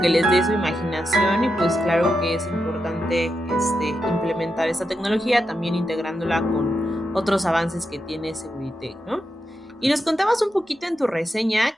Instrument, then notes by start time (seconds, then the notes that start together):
upright piano
Already playing: D#2 F#3 A3 C4 F#5 G#5 F#6 G#6
0.23 E2 G#5 E6 G#6
0.71 B3
1.13 G#3 B5 G#6 B6
1.58 E3 E5 E6
2.03 F2 D5 D6
2.52 A3
3.02 E2
3.49 G#3 B3 B4 B5
4.02 A1 A4 E5 A5
4.57 C4
5.09 A3
5.65 E3
6.24 A1
6.29 E2
6.34 E3
6.39 A3
6.44 C4
6.48 E4